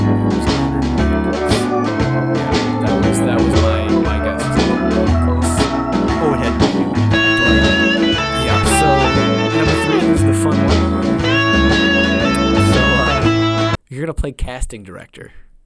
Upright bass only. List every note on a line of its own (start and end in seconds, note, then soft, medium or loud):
0.00 0.27 G#1 medium
0.31 0.46 D2 medium
0.47 0.92 C#2 medium
0.98 1.43 D2 medium
1.49 1.94 A2 medium
2.00 2.45 C3 medium
2.51 2.82 A2 medium
2.86 3.01 B1 medium
3.03 3.33 A1 medium
3.38 3.52 C#2 medium
3.53 3.99 E2 medium
4.04 4.35 D2 medium
4.39 4.54 C2 medium
4.55 5.08 D2 medium
5.06 5.51 E1 medium
5.58 6.03 B1 medium
6.08 6.53 D2 medium
6.60 6.90 B1 medium
6.95 7.09 G#1 medium
7.11 7.42 A1 medium
7.46 7.60 C#2 medium
7.62 8.07 E2 medium
8.12 8.43 C#2 medium
8.48 8.62 G1 medium
8.63 9.09 C#2 medium
9.14 9.60 A1 medium
9.65 10.10 E2 medium
10.16 10.62 G2 medium
10.67 10.98 E2 medium
11.02 11.17 C#2 medium
11.18 11.49 A1 medium
11.54 11.68 C#2 medium
11.69 12.14 E2 medium
12.20 12.51 C#2 medium
12.56 12.70 G1 medium
12.71 13.16 C#2 medium
13.22 13.67 A1 medium